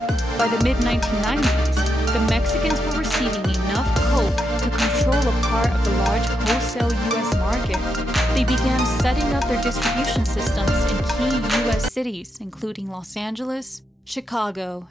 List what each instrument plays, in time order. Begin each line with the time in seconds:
Already playing: analog synth pad C3 A#3 D4 A4
0.09 supersaw synth A#3 D4 A4 C5 G5, synth pluck G6, kick
0.19 closed hi-hat
0.39 analog synth pad G3 D#4, supersaw synth A3 D#4 G4 D5 F5, soft synth lead A#5, synth pluck F6, closed hi-hat
0.60 808-style bass F1, supersaw synth A3 D#4 G4 D5 F5, soft synth lead D#5, synth pluck F6, kick, closed hi-hat
0.82 closed hi-hat
0.93 soft synth lead D#5, kick
1.03 closed hi-hat, high woodblock
1.23 supersaw synth A3 D#4 G4 D5 F5, synth pluck F6, closed hi-hat
1.44 808-style bass C2, soft synth lead D#5, clap, closed hi-hat
1.65 closed hi-hat
1.77 supersaw synth A3 D#4 G4 D5 G5, synth pluck G6
1.86 closed hi-hat
2.07 supersaw synth A3 D#4 G4 D5 F5, soft synth lead A5, synth pluck F6, closed hi-hat
2.28 808-style bass F1, supersaw synth A3 D#4 G4 D5 F5, soft synth lead D5, synth pluck F6, kick, closed hi-hat
2.49 closed hi-hat
2.61 soft synth lead D5
2.70 closed hi-hat, high woodblock
2.91 supersaw synth A3 D#4 G4 D5 F5, synth pluck F6, closed hi-hat
3.12 soft synth lead D#5, clap, closed hi-hat
3.33 closed hi-hat
3.44 supersaw synth A3 D#4 G4 D5 G5, synth pluck G6, kick
3.54 closed hi-hat
3.75 supersaw synth A3 D#4 G4 D5 F5, soft synth lead A5, synth pluck F6, kick, closed hi-hat
3.86 808-style bass A1
3.96 808-style bass A#1, analog synth pad C3 A#3 D4, supersaw synth A#3 D4 A4 C5 F5, soft synth lead D5, synth pluck F6, kick, closed hi-hat, crash
4.17 closed hi-hat
4.28 soft synth lead D5, kick
4.38 closed hi-hat, high woodblock
4.59 supersaw synth A#3 D4 A4 C5 F5, synth pluck F6, closed hi-hat
4.80 soft synth lead D5, clap, closed hi-hat
5.01 808-style bass A#1, closed hi-hat
5.12 supersaw synth A#3 D4 A4 C5 G5, synth pluck G6
5.22 closed hi-hat
5.43 supersaw synth A#3 D4 A4 C5 D5, soft synth lead G5, synth pluck D6, closed hi-hat
5.64 808-style bass A#1, supersaw synth A#3 D4 A4 C5 F5, soft synth lead F5, synth pluck F6, kick, closed hi-hat
5.85 closed hi-hat
5.96 soft synth lead F5
6.06 closed hi-hat, high woodblock
6.27 supersaw synth A#3 D4 A4 C5 F5, synth pluck F6, closed hi-hat
6.48 soft synth lead F5, clap, closed hi-hat
6.69 closed hi-hat
6.80 supersaw synth A#3 D4 A4 C5 G5, synth pluck G6, kick
6.90 closed hi-hat
7.11 supersaw synth A#3 D4 A4 C5 D5, soft synth lead A#5, synth pluck D6, closed hi-hat
7.32 808-style bass D#1, analog synth pad C3 F3 G3 D#4, supersaw synth A#3 D#4 G4 C5 F5, soft synth lead D#5, synth pluck F6, kick, closed hi-hat
7.53 closed hi-hat
7.64 soft synth lead D#5, kick
7.74 closed hi-hat, high woodblock
7.95 supersaw synth A#3 D#4 G4 C5 F5, synth pluck F6, closed hi-hat
8.16 808-style bass A#1, soft synth lead D#5, clap, closed hi-hat
8.37 closed hi-hat
8.48 supersaw synth A#3 D#4 G4 C5 G5, synth pluck G6
8.58 closed hi-hat
8.79 supersaw synth A#3 D#4 G4 C5 D#5, soft synth lead A5, synth pluck D#6, closed hi-hat
9.00 808-style bass D#1, supersaw synth A#3 D#4 G4 C5 F5, soft synth lead F5, synth pluck F6, kick, closed hi-hat
9.21 closed hi-hat
9.32 soft synth lead F5, kick
9.42 closed hi-hat, high woodblock
9.63 supersaw synth A#3 D#4 G4 C5 F5, synth pluck F6, closed hi-hat
9.84 soft synth lead F5, clap, closed hi-hat
10.05 808-style bass G1, supersaw synth A#3 D#4 G4 C5 A#5, synth pluck A#6, closed hi-hat
10.16 kick
10.26 closed hi-hat
10.46 808-style bass G1, supersaw synth A#3 D#4 G4 C5 G5, soft synth lead D5, synth pluck G6, kick, closed hi-hat
10.67 808-style bass D1, supersaw synth A#3 D4 A4 C5 F5, analog synth pad A#3 D4 A4, soft synth lead D5, synth pluck F6, kick, closed hi-hat
10.89 closed hi-hat
11.00 soft synth lead D5, kick
11.10 closed hi-hat, high woodblock
11.30 supersaw synth A#3 D4 A4 C5 F5, synth pluck F6, closed hi-hat
11.51 soft synth lead D5, clap, closed hi-hat
11.72 808-style bass D1, closed hi-hat
11.84 supersaw synth A#3 D4 A4 C5 G5, synth pluck G6